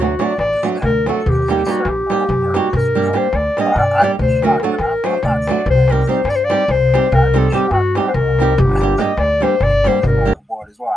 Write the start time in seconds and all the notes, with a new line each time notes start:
Already playing: D2
0.00 F#3 A3 D4 F#4, darbuka tek
0.11 darbuka tek
0.19 F#3 A3 D4 F#4 D5, darbuka tek
0.38 A1 D5, darbuka tek
0.51 darbuka tek
0.63 F#3 A3 D4 F#4, darbuka tek
0.73 darbuka tek
0.82 D2 A#4, darbuka tek, darbuka dum
0.94 darbuka tek
1.06 F#3 A3 D4 F#4 A4, darbuka tek
1.26 D#2 G4, darbuka dum
1.37 darbuka tek
1.48 G3 A#3 D#4 G4, darbuka tek
1.66 G3 A#3 D#4 F#4 G4, darbuka tek
1.85 A#1 G4, darbuka tek
1.98 darbuka tek
2.10 G3 A#3 D#4 G4, darbuka tek
2.20 darbuka tek
2.29 F#2, darbuka tek, darbuka dum
2.42 darbuka tek
2.54 G3 A#3 D#4 F#4 G4, darbuka tek
2.73 G2 A#4, darbuka dum
2.84 darbuka tek
2.95 G3 A#3 D4 G4
3.05 darbuka tek
3.13 G3 A#3 D4 G4, darbuka tek
3.17 C5
3.33 D2 D5, darbuka tek
3.45 darbuka tek
3.57 G3 A#3 D4 G4 D#5, darbuka tek
3.67 darbuka tek
3.76 G2 D5, darbuka tek, darbuka dum
3.89 darbuka tek
4.00 G3 A#3 D4 G4 D5, darbuka tek
4.19 D2 C5, darbuka dum
4.31 darbuka tek
4.42 F#3 A3 D4 F#4 A#4, darbuka tek
4.51 darbuka tek
4.60 F#3 A3 A4, darbuka tek
4.64 D4 F#4
4.70 darbuka tek
4.79 A1 A#4, darbuka tek
4.91 darbuka tek
5.04 F#3 A3 D4 F#4 C5, darbuka tek
5.14 darbuka tek
5.23 D2 D5, darbuka tek, darbuka dum
5.35 darbuka tek
5.47 F#3 A3 D4 F#4, darbuka tek
5.58 darbuka tek
5.66 C2, darbuka dum
5.70 C5
5.88 G3 C4 D#4 A#4, darbuka tek
5.92 G4
5.97 darbuka tek
6.07 G3 C4 D#4 G4 C5
6.16 darbuka tek
6.24 G2, darbuka tek
6.29 D5
6.35 C5, darbuka tek
6.44 D5
6.50 G3 C4 D#4 G4, darbuka tek
6.68 C2 C5, darbuka tek, darbuka dum
6.94 G3 C4 D#4 G4, darbuka tek
7.12 C2 A#4, darbuka dum
7.34 G3 C4 D#4 G4 A4, darbuka tek
7.44 darbuka tek
7.52 G3 C4 D#4 G4, darbuka tek
7.62 darbuka tek
7.71 G2 F#4, darbuka tek
7.84 darbuka tek
7.95 G3 C4 D#4 G4, darbuka tek
8.08 C5
8.14 C2 A#4, darbuka tek, darbuka dum
8.39 G3 C4 D#4 G4, darbuka tek
8.58 G1 G4, darbuka dum
8.81 G3 A#3 D4 G4, darbuka tek
8.90 darbuka tek
8.98 G3 A#3 D4 G4 D#5, darbuka tek
9.08 darbuka tek
9.17 D2 D5, darbuka tek
9.30 darbuka tek
9.40 G3 A#3 D4 G4 C5, darbuka tek
9.60 G1 D5, darbuka tek, darbuka dum
9.84 G3 A#3 D4 G4 C5, darbuka tek
9.95 darbuka tek
10.03 G1 A#4, darbuka dum
10.15 darbuka tek
10.25 G3 A#3 D4 G4